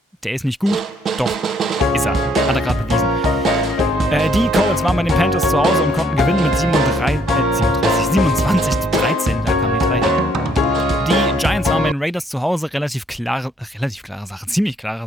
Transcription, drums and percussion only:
0.72 snare
1.05 snare
1.26 snare
1.43 snare
1.60 snare
1.70 snare
1.81 kick, closed hi-hat
2.15 kick, snare, closed hi-hat
2.35 snare, closed hi-hat
2.69 kick, closed hi-hat
2.90 kick, closed hi-hat
3.24 kick, closed hi-hat
3.45 snare, closed hi-hat
3.63 snare, closed hi-hat
3.79 kick, closed hi-hat
4.00 kick, closed hi-hat
4.18 snare
4.33 kick, snare, closed hi-hat
4.54 snare, closed hi-hat
4.88 kick, closed hi-hat
5.09 kick, closed hi-hat
5.43 kick, closed hi-hat
5.64 snare, closed hi-hat
5.99 closed hi-hat
6.19 kick, closed hi-hat
6.37 snare
6.53 kick, closed hi-hat
6.73 snare, closed hi-hat
7.07 kick, closed hi-hat
7.28 kick, closed hi-hat
7.62 kick, closed hi-hat
7.83 snare, closed hi-hat
8.17 kick, open hi-hat
8.29 closed hi-hat
8.38 kick, closed hi-hat
8.56 snare
8.72 kick, closed hi-hat
8.92 snare, closed hi-hat
9.26 kick, closed hi-hat
9.47 kick, closed hi-hat
9.80 kick, closed hi-hat
10.01 snare
10.18 high tom
10.35 mid tom
10.45 floor tom
10.55 kick, closed hi-hat
10.73 snare
10.89 kick, closed hi-hat
11.10 snare, closed hi-hat
11.44 kick, closed hi-hat
11.65 kick, closed hi-hat

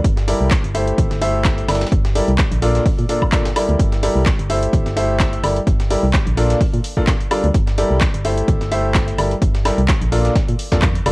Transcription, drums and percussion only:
0.04 kick, closed hi-hat
0.17 snare, closed hi-hat
0.28 closed hi-hat, open hi-hat
0.51 kick, snare, clap, closed hi-hat
0.64 closed hi-hat
0.75 closed hi-hat, open hi-hat
0.88 closed hi-hat
0.98 kick, closed hi-hat
1.11 snare, closed hi-hat
1.22 closed hi-hat, open hi-hat
1.45 kick, snare, clap, closed hi-hat
1.58 closed hi-hat
1.68 snare, closed hi-hat, open hi-hat, high woodblock
1.75 snare, closed hi-hat
1.81 snare, closed hi-hat
1.87 snare, closed hi-hat
1.92 kick, closed hi-hat
2.05 snare, closed hi-hat
2.15 closed hi-hat, open hi-hat
2.28 closed hi-hat
2.38 kick, snare, clap, closed hi-hat
2.52 closed hi-hat
2.62 closed hi-hat, open hi-hat
2.75 snare, closed hi-hat
2.86 kick, closed hi-hat, open hi-hat
2.98 closed hi-hat
3.09 closed hi-hat, open hi-hat
3.22 kick, high woodblock
3.32 kick, snare, clap, closed hi-hat
3.45 snare, closed hi-hat
3.56 closed hi-hat, open hi-hat, high woodblock
3.69 closed hi-hat
3.79 kick, closed hi-hat
3.92 snare, closed hi-hat
4.03 closed hi-hat, open hi-hat
4.26 kick, snare, clap, closed hi-hat
4.39 closed hi-hat
4.50 closed hi-hat, open hi-hat
4.63 closed hi-hat
4.73 kick, closed hi-hat
4.86 snare, closed hi-hat
4.97 closed hi-hat, open hi-hat
5.20 kick, snare, clap, closed hi-hat
5.33 closed hi-hat
5.44 closed hi-hat, open hi-hat, high woodblock
5.56 closed hi-hat
5.67 kick, closed hi-hat
5.80 snare, closed hi-hat
5.90 closed hi-hat, open hi-hat
6.13 kick, snare, clap, closed hi-hat
6.27 closed hi-hat
6.37 closed hi-hat, open hi-hat
6.50 snare, closed hi-hat
6.61 kick, closed hi-hat, open hi-hat
6.74 closed hi-hat
6.84 closed hi-hat, open hi-hat
6.97 kick
7.07 kick, snare, clap, closed hi-hat
7.20 closed hi-hat
7.31 closed hi-hat, open hi-hat, high woodblock
7.44 closed hi-hat
7.54 kick, closed hi-hat
7.67 snare, closed hi-hat
7.78 closed hi-hat, open hi-hat
8.01 kick, snare, clap, closed hi-hat
8.14 closed hi-hat
8.25 closed hi-hat, open hi-hat
8.38 closed hi-hat
8.48 kick, closed hi-hat
8.61 snare, closed hi-hat
8.72 closed hi-hat, open hi-hat
8.95 kick, snare, clap, closed hi-hat
9.08 closed hi-hat
9.18 closed hi-hat, open hi-hat, high woodblock
9.31 closed hi-hat
9.42 kick, closed hi-hat
9.55 snare, closed hi-hat
9.65 snare, closed hi-hat, open hi-hat, high woodblock
9.78 closed hi-hat
9.88 kick, snare, clap, closed hi-hat
10.02 closed hi-hat
10.12 closed hi-hat, open hi-hat
10.25 snare, closed hi-hat
10.36 kick, snare, closed hi-hat
10.48 closed hi-hat
10.59 closed hi-hat, open hi-hat
10.72 kick, snare, closed hi-hat
10.82 kick, clap, closed hi-hat
10.95 closed hi-hat
11.06 closed hi-hat, open hi-hat, high woodblock

